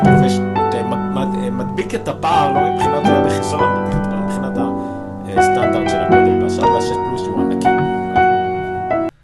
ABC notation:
X:1
M:4/4
L:1/8
Q:"Swing" 1/4=79
K:Glyd
V:1 name="Upright piano"
[Ff] [Aa]2 z3 (3[Gg] [Ff] [Aa] | [Gg] [Bb]2 z3 (3[Ff] [Ee] [Gg] | [Ff] [^A^a]3 [Ff] [Ff]2 [Ee] |]
V:2 name="Upright piano"
[G,,G,B,]8 | [G,,G,B,D]4 [B,CG]4 | [F,,F,^A,E]3 [A,CF]4- [A,CF] |]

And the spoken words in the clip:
תופש, מד- מדביק את הפער, לא מבחינת שהוא היה בחיסרון, מדביק את הפער מבחינת הסטנדרט של הגודל בשאר, והשש פלוס שהוא ענקי. ככה הוא יותר יפה.